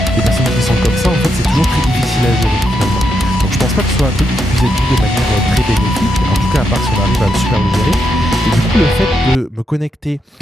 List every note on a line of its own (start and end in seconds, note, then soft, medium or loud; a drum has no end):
0.01 0.09 E5 loud
0.06 0.22 F#1 medium
0.06 0.25 B1 medium
0.06 0.25 F#2 medium
0.06 0.18 E5 medium
0.06 kick loud
0.06 crash medium
0.20 0.27 E5 medium
0.26 0.42 B0 medium
0.26 0.36 B1 medium
0.26 0.36 F#2 medium
0.26 0.37 E5 loud
0.26 kick medium
0.26 crash medium
0.37 0.46 B1 medium
0.37 0.47 F#2 medium
0.37 0.47 E5 medium
0.46 0.64 B1 medium
0.46 0.62 B1 medium
0.46 0.65 F#2 medium
0.46 1.23 B4 loud
0.46 snare loud
0.46 crash medium
0.66 0.82 B0 medium
0.66 0.76 B1 medium
0.66 0.75 F#2 medium
0.66 crash medium
0.76 0.85 B1 medium
0.76 0.85 F#2 medium
0.85 1.01 B0 loud
0.85 1.04 B1 medium
0.85 1.04 F#2 medium
0.85 kick loud
0.85 crash medium
1.05 1.20 B1 loud
1.05 1.13 B1 medium
1.05 1.13 F#2 medium
1.05 kick medium
1.05 crash medium
1.14 1.23 B1 medium
1.14 1.24 F#2 medium
1.25 1.40 B0 medium
1.25 1.42 B1 medium
1.25 1.43 F#2 medium
1.25 snare loud
1.25 crash medium
1.45 1.60 F#1 medium
1.45 1.54 B1 medium
1.45 1.54 F#2 medium
1.45 1.84 B5 medium
1.45 kick medium
1.45 crash medium
1.55 1.64 B1 medium
1.55 1.64 F#2 medium
1.64 1.79 E1 medium
1.64 1.83 E2 medium
1.64 1.82 B2 medium
1.64 1.84 E3 medium
1.64 kick loud
1.64 crash medium
1.83 1.99 G1 medium
1.83 1.93 E2 medium
1.83 1.93 B2 medium
1.83 2.43 F#5 medium
1.83 kick medium
1.83 crash medium
1.94 2.03 E2 medium
1.94 2.04 B2 medium
2.03 2.18 A1 medium
2.03 2.22 A2 medium
2.03 2.22 E3 medium
2.03 2.22 A3 medium
2.03 snare loud
2.03 crash medium
2.23 2.39 C#2 medium
2.23 2.32 A2 medium
2.23 2.32 E3 medium
2.23 crash medium
2.33 2.42 A2 medium
2.33 2.43 E3 medium
2.42 2.58 B0 loud
2.42 2.61 B1 medium
2.42 2.62 F#2 loud
2.42 2.62 B2 medium
2.42 2.66 A5 medium
2.42 kick loud
2.42 crash medium
2.62 2.78 B1 medium
2.62 2.71 B1 medium
2.62 2.71 F#2 medium
2.62 3.21 B5 medium
2.62 kick medium
2.62 crash medium
2.73 2.80 B1 medium
2.73 2.81 F#2 medium
2.81 2.98 B0 medium
2.81 3.00 B1 medium
2.81 3.00 F#2 medium
2.81 snare loud
2.81 crash medium
3.01 3.17 B0 medium
3.01 3.10 B1 medium
3.01 3.10 F#2 medium
3.01 kick medium
3.01 crash medium
3.11 3.19 B1 medium
3.11 3.19 F#2 medium
3.20 3.36 F#1 medium
3.20 3.38 B1 medium
3.20 3.39 F#2 medium
3.20 3.41 B5 loud
3.20 kick loud
3.20 crash medium
3.40 3.56 B0 medium
3.40 3.50 B1 medium
3.40 3.49 F#2 medium
3.40 kick medium
3.40 crash medium
3.50 3.58 B1 medium
3.50 3.58 F#2 medium
3.59 3.78 B1 medium
3.59 3.77 B1 loud
3.59 3.78 F#2 medium
3.59 snare loud
3.59 crash medium
3.79 3.95 B0 medium
3.79 3.89 B1 medium
3.79 3.88 F#2 medium
3.79 crash medium
3.89 3.98 B1 medium
3.89 3.98 F#2 medium
3.99 4.15 B0 medium
3.99 4.17 B1 medium
3.99 4.17 F#2 medium
3.99 kick loud
3.99 crash medium
4.19 4.34 B1 medium
4.19 4.28 B1 medium
4.19 4.27 F#2 medium
4.19 kick medium
4.19 crash medium
4.29 4.36 B1 medium
4.29 4.37 F#2 medium
4.38 4.55 B0 medium
4.38 4.56 B1 medium
4.38 4.55 F#2 medium
4.38 snare loud
4.38 crash medium
4.57 4.73 B0 medium
4.57 4.65 B1 medium
4.57 4.65 F#2 medium
4.57 4.98 B5 loud
4.57 kick medium
4.57 crash medium
4.66 4.75 B1 medium
4.66 4.76 F#2 medium
4.75 4.93 F1 medium
4.75 4.95 F2 medium
4.75 4.95 C3 medium
4.75 4.96 F3 medium
4.75 kick loud
4.75 crash medium
4.96 5.13 B0 medium
4.96 5.05 F2 medium
4.96 5.05 C3 medium
4.96 kick medium
4.96 crash medium
5.01 5.57 F#5 loud
5.07 5.15 F2 medium
5.07 5.15 C3 medium
5.15 5.34 C1 loud
5.15 5.35 C2 medium
5.15 5.35 G2 loud
5.15 5.36 C3 loud
5.15 snare loud
5.15 crash medium
5.36 5.53 C1 medium
5.36 5.45 C2 medium
5.36 5.44 G2 medium
5.36 crash medium
5.46 5.55 C2 medium
5.46 5.56 G2 medium
5.56 5.72 B0 loud
5.56 5.74 B1 medium
5.56 5.74 F#2 loud
5.56 5.76 B2 loud
5.56 5.77 A5 medium
5.56 kick loud
5.56 crash medium
5.75 5.84 B1 medium
5.75 5.92 B1 loud
5.75 5.84 F#2 medium
5.75 6.35 B5 loud
5.75 kick medium
5.75 crash medium
5.85 5.94 B1 medium
5.85 5.94 F#2 medium
5.95 6.12 B0 medium
5.95 6.13 B1 medium
5.95 6.13 F#2 loud
5.95 snare loud
5.95 crash medium
6.15 6.31 B0 medium
6.15 6.24 B1 medium
6.15 6.24 F#2 medium
6.15 kick medium
6.15 crash medium
6.25 6.34 B1 medium
6.25 6.34 F#2 medium
6.35 6.51 F#1 medium
6.35 6.53 B1 medium
6.35 6.53 F#2 medium
6.35 6.55 B5 loud
6.35 kick loud
6.35 crash medium
6.55 6.70 B0 medium
6.55 6.65 B1 medium
6.55 6.64 F#2 medium
6.55 kick medium
6.55 crash medium
6.65 6.73 B1 medium
6.65 6.74 F#2 medium
6.74 6.92 B1 medium
6.74 6.91 B1 loud
6.74 6.93 F#2 medium
6.74 6.86 B5 loud
6.74 snare loud
6.74 crash medium
6.88 6.96 A5 medium
6.94 7.11 B0 medium
6.94 7.04 B1 medium
6.94 7.04 F#2 medium
6.94 7.05 B5 loud
6.94 crash medium
7.05 7.14 B1 medium
7.05 7.15 F#2 medium
7.05 7.16 B5 loud
7.15 7.30 B0 loud
7.15 7.32 B1 medium
7.15 7.33 F#2 medium
7.15 7.27 A5 loud
7.15 kick loud
7.15 snare medium
7.27 7.35 B5 loud
7.34 7.43 B1 medium
7.34 7.50 B1 loud
7.34 7.43 F#2 medium
7.34 7.45 B5 medium
7.34 snare medium
7.44 7.53 B1 medium
7.44 7.54 F#2 medium
7.44 7.55 A5 medium
7.54 7.69 B0 medium
7.54 7.71 B1 medium
7.54 7.72 F#2 medium
7.54 7.74 B5 loud
7.74 7.89 B0 medium
7.74 7.83 B1 medium
7.74 7.83 F#2 medium
7.74 8.51 B5 loud
7.74 snare medium
7.84 7.92 B1 medium
7.84 7.93 F#2 medium
7.92 8.08 E1 loud
7.92 8.11 E2 medium
7.92 8.11 B2 loud
7.92 8.12 E3 loud
7.92 kick loud
7.92 snare medium
8.11 8.27 E1 medium
8.11 8.22 E2 medium
8.11 8.21 B2 loud
8.23 8.31 E2 medium
8.23 8.32 B2 medium
8.31 8.47 A1 loud
8.31 8.50 A2 medium
8.31 8.50 E3 medium
8.31 8.51 A3 loud
8.31 snare loud
8.51 8.67 A1 loud
8.51 8.60 A2 medium
8.51 8.59 E3 medium
8.51 snare medium
8.61 8.70 A2 medium
8.61 8.71 E3 loud
8.70 8.82 E1 loud
8.70 9.31 E2 medium
8.70 9.29 B2 loud
8.70 9.28 E3 loud
8.75 9.14 B4 medium
8.90 9.02 E1 medium
9.10 9.22 E1 medium
9.10 9.35 F#5 loud
9.28 9.35 E1 medium
9.28 9.35 E2 medium
9.28 9.35 B2 medium
9.28 9.35 E3 medium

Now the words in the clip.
les personnes qui sont comme ça, en fait, c'est toujours très difficile à gérer finalement. Donc, je pense pas que ce soit un truc qui puisse être vu de manière euh, très bénéfique. En tout cas, à part si on arrive à le super le gérer. Et du coup, le fait de me connecter